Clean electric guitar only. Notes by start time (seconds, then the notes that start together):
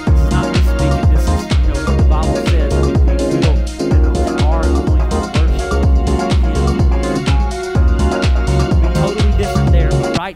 0.07 D#4 F#4 A#4 C#5
0.43 D#4 F#4 A#4 C#5
0.67 D#4 F#4 A#4 C#5
1.15 D#4 F4 G#4 C5
1.50 D#4 F4 G#4 C5
1.75 F4 F#4 A#4 C#5
2.35 F4 F#4 A#4 C#5
2.59 F4 F#4 A#4 C#5
3.08 F4 G#4 C5 C#5
3.43 F4 G#4 C5 C#5
3.79 muted clean electric guitar stroke
3.91 F#4 A#4 C#5 D#5
4.27 F#4 A#4 C#5 D#5
4.51 F#4 A#4 C#5 D#5
4.99 F4 G#4 C5 D#5
5.35 F4 G#4 C5 D#5
5.59 F#4 A#4 C#5 F5
6.19 F#4 A#4 C#5 F5
6.43 F#4 A#4 C#5 F5
6.91 G#4 C5 C#5 F5
7.27 G#4 C5 C#5 F5 G#5
7.51 F5
7.64 muted clean electric guitar stroke
7.75 F#4 A#4 C#5 D#5
8.11 F#4 A#4 C#5 D#5
8.35 F#4 A#4 C#5 D#5
8.83 F4 G#4 C5 D#5
9.19 F4 G#4 C5 F5
9.43 F#4 A#4 C#5 F5
10.04 F#4 A#4 C#5 F5